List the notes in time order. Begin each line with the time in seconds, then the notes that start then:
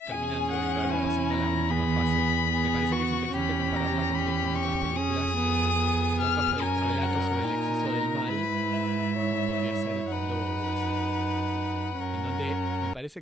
Already playing: E5
0.11 E2 C#4 G#4 G#5
0.51 F#5
0.90 E4 G#5
1.30 A#5
1.70 B3 G#4 B5
2.51 B3 G#4
2.92 F#4 C#6
3.33 E2 C#4 G4 B5
3.75 A#5
4.14 G4 B5
4.55 C#6
4.96 F2 C#4 G#4 D#6
5.37 B3
5.77 B3
6.20 F6
6.60 F#2 C#4 A#4 G#5
7.02 F#5
7.43 A#2 D#4 G#5
7.85 A#5
8.27 G#2 E4 B4 B5
8.72 E5
9.18 E4 C#5
10.10 F#2 D#4 B4 F#5
12.01 F#2 C#4 A#4